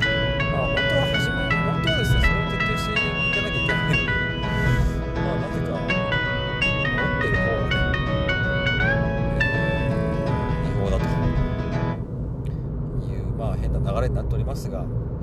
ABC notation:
X:1
M:4/4
L:1/8
Q:"Swing" 1/4=164
K:E
V:1 name="Clean electric guitar"
B2 c2 B2 f2 | e2 f2 e2 e2 | c2 c2 B c B2- | B2 z6 |
c B3 c d B d | d2 f d2 f2 f | g3 a3 z2 | z8 |
z8 |]
V:2 name="Steel-string acoustic guitar"
[A,,E,A,CE] [A,CE] [E,A,CE] [A,CE] [A,,E,A,CE] [A,CE] [E,A,CE] [A,CE] | [E,,B,,E,G,B,E] [E,G,B,E] [E,G,B,E] [E,G,B,E] [E,,B,,E,G,B,E] [E,G,B,E] [E,G,B,E] [E,G,B,E] | [E,,B,,E,G,B,E] [E,G,B,E] [E,G,B,E] [E,G,B,E] [E,,B,,E,G,B,E] [E,B,E] [E,G,B,E] [E,G,B,E] | [E,,B,,E,G,B,E] [E,G,B,E] [E,G,B,E] [E,G,B,E] [E,,B,,E,G,B,E] [E,G,B,E] [E,G,B,E] [E,G,B,E] |
[B,,F,B,DF] [B,DF] [F,B,DF] [B,DF] [B,,F,B,DF] [B,DF] [F,B,DF] [B,DF] | [B,,F,B,DF] [B,DF] [F,B,DF] [B,DF] [B,,F,B,DF] [B,DF] [F,B,DF] [B,DF] | [A,,E,A,CE] [A,CE] [E,A,CE] [A,CE] [A,,E,A,CE] [A,CE] [E,A,CE] [A,CE] | [E,,B,,E,G,B,E] [E,G,B,E] [E,G,B,E] [E,G,B,E] [E,,B,,E,G,B,E] [E,G,B,E] [E,G,B,E] [E,G,B,E] |
[E,,B,,E,G,B,E] z6 z |]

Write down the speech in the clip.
まあ本当は始め本当はですねそれを徹底していかなきゃいけないのにまあなぜか煽っている方がね、えー、違法だと。いうまあ、変な流れになっておりますが、